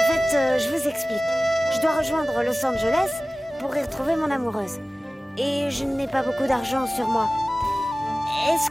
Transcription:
Already playing: E5
0.50 D5
0.92 E5
2.19 D5
2.63 E5
3.06 D5
3.12 E5
3.20 D5
3.27 E5
3.36 D5
3.42 E5
3.50 D5
3.60 E5
3.65 D5
3.74 E5
3.83 D5
3.91 E5
3.98 D5
6.05 E5
6.12 D5
6.49 A5
6.57 G5
7.02 A5
7.48 B5
7.92 A5

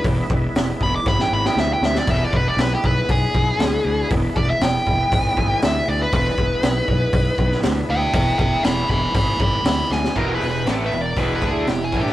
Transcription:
Already playing: G#3 B3 E4
0.04 E1, kick, open hi-hat
0.30 E1, kick
0.55 E1, snare, open hi-hat
0.81 E1 B5, kick
0.96 D6
1.06 G#1 B5, kick, snare
1.19 G5, snare
1.31 G#1 B5
1.45 G5, snare
1.55 D2, snare
1.60 E5
1.73 G5
1.81 D2, snare
1.85 E5
1.95 D5, snare
2.07 E1 G#3 B3 E4 E5, kick, open hi-hat, crash
2.24 D5
2.33 E1 B4, kick
2.48 D5
2.57 B1, snare, open hi-hat
2.61 B4
2.75 G4
2.84 B1 B4, kick
3.08 B1 G#4, kick, open hi-hat
3.34 B1, kick
3.59 D2, snare, open hi-hat
3.85 D2
4.10 E1, kick, open hi-hat
4.36 E1 D5, kick
4.50 E5
4.60 E1 G5, snare, open hi-hat
4.86 E1, kick
5.12 G#1, kick, open hi-hat
5.37 G#1, kick
5.62 D2 E5, snare, open hi-hat
5.88 D2 D5
6.03 B4
6.13 E1 A3 C4 F4 B4, kick, open hi-hat
6.30 G#3 B3 E4
6.38 E1, kick
6.63 B1, snare, open hi-hat
6.88 B1, kick
7.13 B1, kick, open hi-hat
7.38 B1, kick
7.51 snare
7.63 D2, snare, open hi-hat
7.89 D2 E5 G5
8.13 E1 E5 G5, kick, open hi-hat
8.39 E1 E5 G5, kick
8.64 E1 G#5 B5, snare, open hi-hat
8.89 E1 G#5 B5, kick
9.14 G#1 G#5 B5, kick, open hi-hat
9.40 G#1 B5 D6, kick
9.64 D2 B5 D6, snare, open hi-hat
9.90 D2 G#5, snare
10.04 snare
10.15 E1 E2 B2 E3 E4 A#4, kick, crash
10.28 F#4 A#4
10.33 G#4 B4
10.41 E1 E2 B2, open hi-hat
10.49 G#4 B4
10.66 A1 A2 E3 A3 B4 D5, snare, open hi-hat
10.85 B4 E5
10.91 E1 E2 B2, open hi-hat
11.01 A#4 D5
11.16 E1 E2 B2 E3 G#4 B4, kick, open hi-hat
11.35 G#4 B4
11.42 D2 D3 A3 D4, kick, open hi-hat
11.51 E4 G#4
11.67 E1 E2 B2 E4 G4, snare, open hi-hat
11.84 E4 G#4
11.92 A1 A2 E3 A3, kick, open hi-hat
12.01 D4 G4
12.06 snare

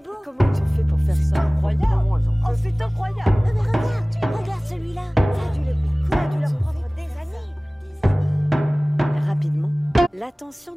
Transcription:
0.40 D2, darbuka dum, frame drum
1.35 darbuka tek, frame drum
1.83 A1, darbuka ka
2.80 darbuka ka
3.26 A1, frame drum, darbuka dum
3.74 darbuka tek, frame drum
4.22 darbuka tek, frame drum
5.17 D2, frame drum, darbuka dum
6.12 D3, darbuka tek, frame drum
6.61 D2, darbuka ka
7.57 darbuka ka
8.03 D3, frame drum, darbuka dum
8.52 darbuka tek, frame drum
8.99 darbuka tek, frame drum
9.95 D2 F4, frame drum

